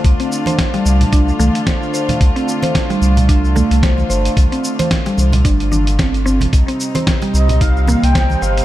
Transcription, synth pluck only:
X:1
M:4/4
L:1/16
Q:"Swing 16ths" 1/4=111
K:Dphr
V:1 name="Synth pluck"
z C z c z G,3 D z A, z c2 c z | z C z c z G,3 D z A, z c2 c z | z C z c z G,3 D z D z C z C z | z C z c z G,3 E z B, z c2 c z |]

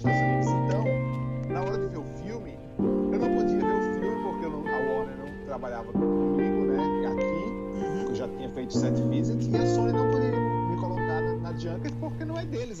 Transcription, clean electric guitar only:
X:1
M:4/4
L:1/16
Q:"Swing 16ths" 1/4=76
K:Gm
V:1 name="Clean electric guitar"
G2 B2 c3 G2 z6 z | F2 A2 B3 A2 z6 z | G2 B2 c3 G2 z6 z | F2 A2 B3 A2 z6 z |]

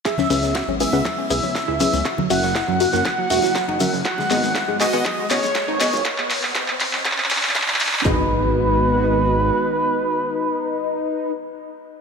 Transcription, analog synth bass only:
X:1
M:4/4
L:1/16
Q:1/4=120
K:G#m
V:1 name="Analog synth bass" clef=bass
z2 C,,3 G,,, z C,, z2 B,,, z2 C,, z C,, | z2 F,,,3 F,, z F,,, z2 E,,, z2 F,,, z F,,, | z2 G,,,3 G,, z G,,, z2 F,,, z2 G,,, z G,,, | z16 |
G,,,12 z4 | z16 |]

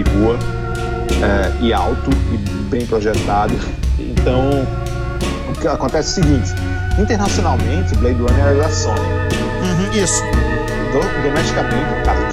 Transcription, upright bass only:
X:1
M:12/8
L:1/8
Q:3/8=58
K:Ebm
V:1 name="Upright bass" clef=bass
B,,,3 D,,3 G,,,3 A,,,3 | B,,,3 E,,3 G,,3 F,,3 | ^F,,3 A,,3 =A,,3 =B,,3 |]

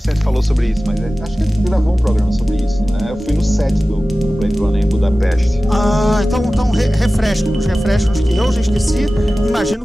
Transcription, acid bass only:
X:1
M:4/4
L:1/16
Q:"Swing 16ths" 1/4=148
K:Ab
V:1 name="Acid bass" clef=bass
A, A, z E G, z A, A, A, z E G, z A, A, A, | z E G, z A, A, A, z E G, z A, A, A, z E | G, z A, A, A, z E G, z A, A, A, z E G, z | A, A, A, z E G, z A, A, A, E, A, C A, E A, |
A, z E G, z A, A, A, z E G, z A, A, A, z | E G, z A, A, A, z E G, z A, A, A, z E G, |]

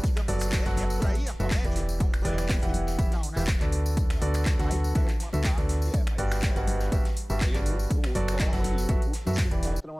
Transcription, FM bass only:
X:1
M:4/4
L:1/16
Q:"Swing 16ths" 1/4=122
K:Edor
V:1 name="FM bass" clef=bass
z2 F,,,3 F,,,3 F,,, z2 F,,,2 E,,,3- | E,,,2 E,,,3 E,,,3 E,,, z2 E,,,2 D,,3- | D,,2 D,,3 D,,3 D,, z2 D,,2 D,,3 | z2 G,,,3 G,,,3 G,,, z2 G,,,2 G,,,3 |
z2 F,,,3 F,,,3 F,,, z2 F,,2 E,,,3 |]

